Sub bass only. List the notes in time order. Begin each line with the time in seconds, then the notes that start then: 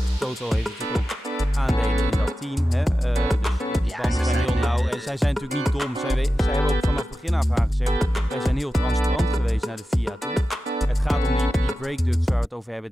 Already playing: B1
1.39 G1
1.69 A1
2.13 A1
2.57 E2
2.87 A1
3.31 B1
3.75 A1
4.04 D2
4.48 D2
6.10 F#1
6.39 G1
6.84 G1
7.28 D2
7.57 G1
8.01 A1
8.46 G1
8.75 B1
9.19 B1
10.81 G1
11.10 A1
11.54 A1
11.98 E2
12.28 A1